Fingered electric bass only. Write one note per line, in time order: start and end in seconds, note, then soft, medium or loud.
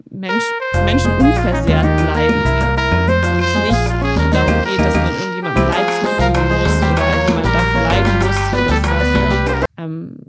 0.74 1.17 F1 medium
1.20 1.64 A#1 medium
1.67 2.40 D#2 medium
2.45 2.89 C2 medium
2.91 3.64 F2 medium
3.71 4.14 A#1 medium
4.17 4.46 D#2 medium
4.47 4.59 D#2 medium
4.78 4.90 D#2 medium
4.94 5.06 D#2 medium
5.56 5.68 C2 medium
6.19 6.63 C2 medium
6.66 7.38 D#2 medium
7.44 7.88 A#1 medium
7.90 8.63 G1 medium
8.69 9.12 D2 medium
9.15 9.65 C2 medium